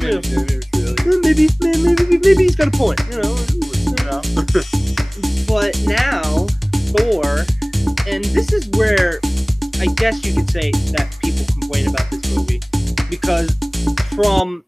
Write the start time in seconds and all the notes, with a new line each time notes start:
0.12 closed hi-hat, high conga
0.23 A#1, open hi-hat, cabasa
0.37 high conga, cabasa
0.48 kick, closed hi-hat, cabasa
0.62 closed hi-hat
0.73 A#1, mid tom, open hi-hat, high conga, cabasa
0.87 closed hi-hat, cabasa
0.98 kick, clap, closed hi-hat, high conga, cabasa
1.12 closed hi-hat, cabasa
1.23 A#1, open hi-hat, high conga, cabasa
1.37 open hi-hat, cabasa
1.48 kick, closed hi-hat, cabasa
1.62 closed hi-hat, high conga, cabasa
1.73 A#1, open hi-hat, cabasa
1.87 high conga, cabasa
1.98 kick, clap, closed hi-hat, cabasa
2.12 closed hi-hat, high conga
2.23 A#1, open hi-hat, cabasa
2.37 mid tom, high conga, cabasa
2.48 kick, closed hi-hat, cabasa
2.62 clap, closed hi-hat, mid tom
2.73 A#1, mid tom, open hi-hat, high conga, cabasa
2.87 closed hi-hat, cabasa
2.98 kick, clap, closed hi-hat, high conga, cabasa
3.12 closed hi-hat, cabasa
3.23 A#1, open hi-hat, high conga, cabasa
3.37 open hi-hat, cabasa
3.48 kick, closed hi-hat, cabasa
3.62 open hi-hat, high conga, cabasa
3.73 A#1, mid tom, open hi-hat, cabasa
3.87 closed hi-hat, high conga, cabasa
3.98 kick, clap, closed hi-hat, cabasa
4.12 closed hi-hat, high conga, cabasa
4.23 A#1, open hi-hat, cabasa
4.37 closed hi-hat, high conga, cabasa
4.48 kick, closed hi-hat, crash, cabasa
4.62 closed hi-hat
4.73 C2, mid tom, open hi-hat, high conga, cabasa
4.87 closed hi-hat, cabasa
4.98 kick, clap, closed hi-hat, high conga, cabasa
5.12 closed hi-hat, cabasa
5.23 C2, open hi-hat, high conga, cabasa
5.37 open hi-hat, cabasa
5.48 kick, closed hi-hat, cabasa
5.62 closed hi-hat, high conga, cabasa
5.73 C2, open hi-hat, cabasa
5.87 high conga, cabasa
5.98 kick, clap, closed hi-hat, cabasa
6.12 closed hi-hat, high conga
6.23 C2, open hi-hat, cabasa
6.37 mid tom, high conga, cabasa
6.48 kick, closed hi-hat, cabasa
6.62 closed hi-hat, mid tom
6.73 C2, mid tom, open hi-hat, high conga, cabasa
6.87 closed hi-hat, cabasa
6.98 kick, clap, closed hi-hat, high conga, cabasa
7.12 closed hi-hat, cabasa
7.23 C2, open hi-hat, high conga, cabasa
7.37 open hi-hat, cabasa
7.48 kick, closed hi-hat, cabasa
7.62 closed hi-hat, high conga, cabasa
7.73 C2, mid tom, open hi-hat, cabasa
7.87 high conga, cabasa
7.98 kick, clap, closed hi-hat, cabasa
8.12 closed hi-hat, high conga
8.23 C2, open hi-hat, cabasa
8.37 high conga, cabasa
8.48 kick, closed hi-hat, cabasa
8.62 closed hi-hat
8.73 C2, mid tom, open hi-hat, high conga, cabasa
8.87 closed hi-hat, cabasa
8.98 kick, clap, closed hi-hat, high conga, cabasa
9.12 closed hi-hat, cabasa
9.23 C2, open hi-hat, high conga, cabasa
9.37 open hi-hat, cabasa
9.48 kick, closed hi-hat, cabasa
9.62 closed hi-hat, high conga, cabasa
9.73 C2, open hi-hat, cabasa
9.87 high conga, cabasa
9.98 kick, clap, closed hi-hat, cabasa
10.12 closed hi-hat, high conga
10.23 C2, open hi-hat, cabasa
10.37 mid tom, high conga, cabasa
10.48 kick, closed hi-hat, cabasa
10.62 closed hi-hat, mid tom, cabasa
10.73 C2, mid tom, open hi-hat, high conga, cabasa
10.87 closed hi-hat, cabasa
10.98 kick, clap, closed hi-hat, high conga, cabasa
11.12 closed hi-hat, cabasa
11.23 C2, open hi-hat, high conga, cabasa
11.37 open hi-hat, cabasa
11.48 kick, closed hi-hat, cabasa
11.62 closed hi-hat, high conga, cabasa
11.73 C2, mid tom, open hi-hat, cabasa
11.87 high conga, cabasa
11.98 kick, clap, closed hi-hat, cabasa
12.12 closed hi-hat, high conga, cabasa
12.23 C2, open hi-hat, cabasa
12.37 high conga, cabasa
12.48 kick, closed hi-hat, cabasa
12.62 closed hi-hat
12.73 A#1, mid tom, open hi-hat, high conga, cabasa
12.87 closed hi-hat, cabasa
12.98 kick, clap, closed hi-hat, high conga, cabasa
13.12 closed hi-hat, cabasa
13.23 A#1, open hi-hat, high conga, cabasa
13.37 open hi-hat, cabasa
13.48 kick, closed hi-hat, cabasa
13.62 closed hi-hat, high conga, cabasa
13.73 A#1, open hi-hat, cabasa
13.87 high conga, cabasa
13.98 kick, clap, closed hi-hat, cabasa
14.12 closed hi-hat, high conga
14.23 A#1, open hi-hat, cabasa
14.37 mid tom, high conga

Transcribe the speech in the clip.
maybe, real. maybe it's real." Uh, Yeah. Maybe, maybe maybe maybe he's got a point. You know, you know. but now Thor, and this is where I guess you could say that people complain about this movie because from